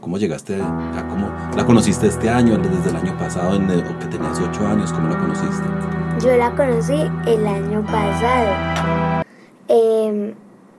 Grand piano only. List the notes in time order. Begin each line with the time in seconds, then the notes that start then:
0.60 E2
1.52 B2
4.20 E2
5.09 G3
7.89 E2
8.83 G3 E4 B4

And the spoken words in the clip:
¿Cómo llegaste a cómo la conociste este año, desde el año pasado, en el, o que tenías ocho años? ¿Cómo la conociste? Yo la conocí el año pasado. Eh,